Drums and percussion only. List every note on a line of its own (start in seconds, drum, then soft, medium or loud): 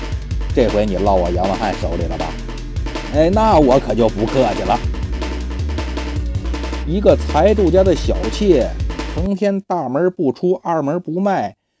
0.03 snare medium
0.12 kick loud
0.12 ride medium
0.22 ride soft
0.31 kick loud
0.31 ride medium
0.41 snare soft
0.50 kick loud
0.50 ride medium
0.60 snare soft
0.69 snare loud
0.69 ride medium
0.88 ride medium
0.97 snare soft
1.06 ride medium
1.16 snare soft
1.25 snare soft
1.25 ride medium
1.35 kick loud
1.44 snare loud
1.44 ride medium
1.54 snare loud
1.54 ride medium
1.63 snare loud
1.63 ride medium
1.73 snare loud
1.73 ride medium
1.82 kick loud
1.82 ride medium
1.92 snare medium
2.01 kick loud
2.01 ride medium
2.11 snare soft
2.20 snare loud
2.20 ride medium
2.29 snare medium
2.39 ride medium
2.49 snare soft
2.58 ride medium
2.76 kick loud
2.76 ride medium
2.86 snare medium
2.95 snare loud
2.95 ride medium
3.05 snare medium
3.14 kick loud
3.14 ride medium
3.24 ride soft
3.33 kick loud
3.33 ride medium
3.43 snare soft
3.52 kick loud
3.52 ride medium
3.62 snare soft
3.71 snare loud
3.71 ride medium
3.90 ride medium
4.00 snare soft
4.09 ride medium
4.18 snare soft
4.28 snare loud
4.28 ride medium
4.33 snare medium
4.33 ride medium
4.37 snare medium
4.37 ride medium
4.42 snare medium
4.42 ride medium
4.46 snare medium
4.46 ride medium
4.51 snare medium
4.51 ride medium
4.56 snare loud
4.56 ride medium
4.65 snare medium
4.65 ride medium
4.70 snare medium
4.70 ride medium
4.75 snare loud
4.75 ride medium
4.84 kick loud
4.84 ride medium
4.94 snare medium
5.03 kick loud
5.03 ride medium
5.13 snare soft
5.22 snare loud
5.22 ride medium
5.32 snare medium
5.41 ride medium
5.50 snare soft
5.59 ride medium
5.69 snare soft
5.78 snare loud
5.78 ride medium
5.88 snare medium
5.97 snare loud
5.97 ride medium
6.07 snare medium
6.16 kick loud
6.16 ride medium
6.26 ride soft
6.35 kick loud
6.35 ride medium
6.44 snare soft
6.54 snare loud
6.54 ride medium
6.63 snare loud
6.63 ride medium
6.73 snare loud
6.73 ride medium
7.10 ride medium
7.20 snare soft
7.29 snare loud
7.29 ride medium
7.48 ride medium
7.58 snare soft
7.67 ride medium
7.77 snare soft
7.86 kick loud
7.86 ride medium
7.96 snare medium
8.05 kick loud
8.05 ride medium
8.15 snare soft
8.23 snare loud
8.23 ride medium
8.33 snare medium
8.42 ride medium
8.52 snare soft
8.61 ride medium
8.80 kick loud
8.80 ride medium
8.90 snare medium
8.99 snare loud
8.99 ride medium
9.09 snare medium
9.18 kick medium
9.18 ride medium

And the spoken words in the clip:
这回你落我杨文翰手里了吧？哎，那我可就不客气了。一个财主家的小妾，成天大门不出，二门不迈，